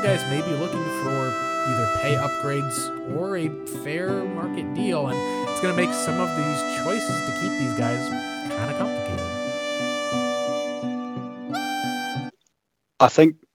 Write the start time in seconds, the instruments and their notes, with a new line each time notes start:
0.05 steel-string acoustic guitar C3 G3 E4 G4 C5, harmonica G5
0.39 steel-string acoustic guitar G4, harmonica D5
0.73 steel-string acoustic guitar E4, harmonica C5
1.06 steel-string acoustic guitar G3, harmonica E5
1.41 steel-string acoustic guitar G4
1.76 steel-string acoustic guitar E4
2.08 steel-string acoustic guitar C3 E4
2.44 steel-string acoustic guitar G4
2.77 steel-string acoustic guitar E4
3.10 steel-string acoustic guitar G3
3.44 steel-string acoustic guitar G4
3.74 steel-string acoustic guitar E4
4.06 steel-string acoustic guitar G2 G3 B3 D4 B4
4.43 steel-string acoustic guitar D4
4.78 steel-string acoustic guitar B3
5.11 steel-string acoustic guitar G3, harmonica B4
5.43 steel-string acoustic guitar D4, harmonica D5
5.76 steel-string acoustic guitar B3
5.80 harmonica E5
6.07 steel-string acoustic guitar G2 B3
6.42 steel-string acoustic guitar D4
6.77 steel-string acoustic guitar B3
7.09 steel-string acoustic guitar G3
7.44 steel-string acoustic guitar D4
7.79 steel-string acoustic guitar B3, harmonica E5
8.10 steel-string acoustic guitar G2 B3, harmonica G5
8.45 steel-string acoustic guitar D4
8.49 harmonica D5
8.79 steel-string acoustic guitar B3
8.83 harmonica D5
9.13 steel-string acoustic guitar G3
9.17 harmonica D5
9.47 steel-string acoustic guitar D4
9.80 steel-string acoustic guitar B3
10.12 steel-string acoustic guitar G2 B3
10.47 steel-string acoustic guitar D4
10.82 steel-string acoustic guitar B3
11.16 steel-string acoustic guitar G3
11.49 steel-string acoustic guitar D4
11.54 harmonica G5
11.83 steel-string acoustic guitar B3
12.15 steel-string acoustic guitar D3 B3